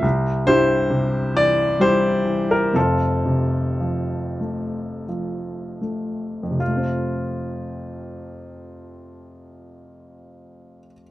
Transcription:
0.02 C2
0.46 G2 E4 G4 C5
0.90 C3
1.34 E3 D5
1.79 G3 E4 G4 C5
2.25 E3
2.51 A#4
2.73 F1 F2 C4 F4 A4
3.26 C3
3.80 F3
4.41 A3
5.08 F3
5.81 A3
6.43 F2
6.51 C3
6.59 F3 F4
6.68 A3
6.76 C4

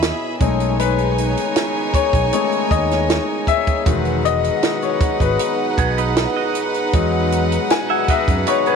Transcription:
Already playing: D#2 B2 B3 C#4 E4 G#4 E5 B5
0.02 snare, closed hi-hat
0.40 B1 C#3 D#3 G#3 A3 B3 C#4 D#4 G#4 C#5 G#5, kick, closed hi-hat
0.60 closed hi-hat
0.79 B4, closed hi-hat
0.98 closed hi-hat
1.18 closed hi-hat
1.37 closed hi-hat
1.56 snare, closed hi-hat
1.94 C#5, muted fingered electric bass stroke, kick, closed hi-hat
2.13 B1, kick, closed hi-hat
2.33 G#3 A3 C#4 D#4 C#5, closed hi-hat
2.52 closed hi-hat
2.71 D#2 D#5, kick, closed hi-hat
2.91 snare, closed hi-hat
3.10 snare, closed hi-hat
3.47 E5, kick, closed hi-hat
3.67 kick, closed hi-hat
3.85 E1 B2 D#3 F#3 G#3 D#4 B4 F#5, kick, closed hi-hat
4.05 closed hi-hat
4.25 D#5, closed hi-hat
4.44 closed hi-hat
4.63 snare, closed hi-hat
4.82 C#5, closed hi-hat
5.01 muted fingered electric bass stroke, kick, closed hi-hat
5.20 G#1 B4, kick, closed hi-hat
5.39 closed hi-hat
5.78 B1 B3 G#4, kick, closed hi-hat
5.98 D#4 B4, closed hi-hat
6.16 snare, closed hi-hat
6.37 F#4 D#5
6.55 closed hi-hat
6.74 closed hi-hat
6.93 E2 F#3 G#3 D#4, kick, closed hi-hat
7.32 closed hi-hat
7.52 closed hi-hat
7.70 G#5, snare, closed hi-hat
7.90 G#4 E5 F#5
8.08 F#4 D#5 E5, muted fingered electric bass stroke, kick, closed hi-hat
8.28 F#2, kick, closed hi-hat
8.47 D#4 B4 C#5, closed hi-hat
8.66 B3 G#4 B4, closed hi-hat

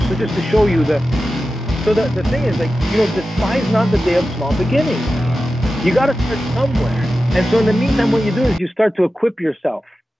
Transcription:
0.00 E1 E2 B2, kick, snare, crash
0.28 E2 B2 E3
0.57 E2 B2, kick, crash
0.84 E2 B2
1.12 C#2 E2 B2 E3, kick, snare, crash
1.41 E2 B2
1.69 E1 E2 B2 E3, kick, crash
1.96 E2 B2
2.25 G#1 E2 B2, kick, snare, crash
2.53 E2 B2
2.81 A1 A2 E3 A3, kick, crash
3.10 A2 E3
3.37 B1 B2 F#3 B3, kick, snare, crash
3.65 B2 F#3
3.94 E1 E2 B2 E3, kick, crash
4.22 E2 B2
4.50 E1 E2 B2, kick, snare, crash
4.78 E2 B2 E3
5.07 E2 B2, kick, crash
5.35 E2 B2
5.62 C#2 E2 B2 E3, kick, snare, crash
5.91 E2 B2
6.19 E1 E2 B2 E3, kick, crash
6.47 E2 B2
6.75 A#1 E2 B2, kick, snare, crash
7.03 E2 B2
7.31 B1 B2 F#3 B3, kick, crash
7.59 B2 F#3
7.87 C#2 C#3 G#3 C#4, kick, snare, crash
8.15 C#3 G#3
8.44 E1 E2 B2 E3, kick, crash

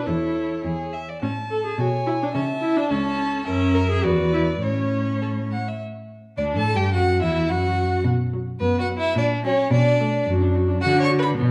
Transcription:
0.06 E2 E4 A4 C#5
0.64 E2 G#4
0.93 E5
1.09 D5
1.22 A2 C#4 A5
1.51 A4
1.65 G#4
1.78 B2 F#4 C#5 G#5
2.07 E4
2.23 D4
2.34 C#3 C#4 E5 A5
2.62 E4
2.77 D4
2.89 C#2 C#4 A4 A5
3.46 F#2 C#4 A#4 E5
3.75 A#4
3.90 G#4
4.03 E2 F#4 B4 D5
4.33 E4
4.62 A2 C#4 C#5
5.22 A4
5.52 F#5
5.68 E5
6.37 D2 D4 D5
6.56 A2 A4 A5
6.74 G2 G4 G5
6.93 F#2 F#4 F#5
7.21 E2 E4 E5
7.49 F#2 F#4 F#5
8.04 B2
8.34 F#3
8.60 F#2 B3 B4
8.79 F#4 F#5
8.89 F#3
8.97 E4 E5
9.15 A#2 D4 D5
9.45 F#3 C#4 C#5
9.70 B2 D4 D5
10.01 A3
10.26 F#2 F#4
10.41 D4
10.55 F#4
10.68 D4
10.81 D3 F#4 F#5
10.96 D4 C#5
11.04 C#6
11.10 F#4
11.19 B4 B5
11.25 D4
11.37 B2 B3

